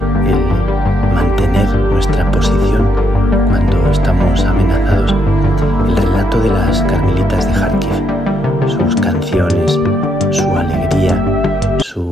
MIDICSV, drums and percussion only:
0, 0, Header, 1, 3, 480
1, 0, Start_track
1, 0, Tempo, 705882
1, 341, Time_signature, 4, 2, 24, 8
1, 8039, End_track
2, 0, Start_track
2, 0, Title_t, "Percussion blips"
2, 6341, Note_on_c, 9, 61, 46
2, 6409, Note_off_c, 9, 61, 0
2, 6701, Note_on_c, 9, 61, 41
2, 6769, Note_off_c, 9, 61, 0
2, 7062, Note_on_c, 9, 61, 47
2, 7130, Note_off_c, 9, 61, 0
2, 7422, Note_on_c, 9, 61, 45
2, 7490, Note_off_c, 9, 61, 0
2, 7783, Note_on_c, 9, 61, 45
2, 7851, Note_off_c, 9, 61, 0
2, 8039, End_track
3, 0, Start_track
3, 0, Title_t, "Drums"
3, 6101, Note_on_c, 9, 42, 52
3, 6169, Note_off_c, 9, 42, 0
3, 6461, Note_on_c, 9, 42, 67
3, 6529, Note_off_c, 9, 42, 0
3, 6581, Note_on_c, 9, 42, 50
3, 6649, Note_off_c, 9, 42, 0
3, 6942, Note_on_c, 9, 42, 65
3, 7010, Note_off_c, 9, 42, 0
3, 7062, Note_on_c, 9, 42, 53
3, 7130, Note_off_c, 9, 42, 0
3, 7422, Note_on_c, 9, 42, 66
3, 7490, Note_off_c, 9, 42, 0
3, 7542, Note_on_c, 9, 42, 49
3, 7610, Note_off_c, 9, 42, 0
3, 7903, Note_on_c, 9, 42, 66
3, 7971, Note_off_c, 9, 42, 0
3, 8039, End_track
0, 0, End_of_file